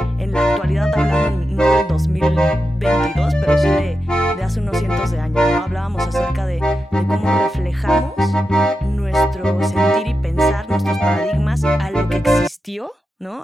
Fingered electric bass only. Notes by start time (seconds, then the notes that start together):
0.01 A#1
0.64 D2
0.95 D2
1.26 C2
1.89 D#2
2.21 D#2
2.53 A#1
3.15 D2
3.47 D2
3.78 F1
4.41 A1
4.72 A1
5.03 A#1
5.66 F1
5.98 A1
6.30 C2
6.92 G2
7.23 G2
7.55 C2
8.18 G2
8.50 G2
8.81 C2
9.44 G2
9.76 G2
10.07 C2
10.70 G2
11.02 G2
11.33 D2
11.95 A1
12.27 A1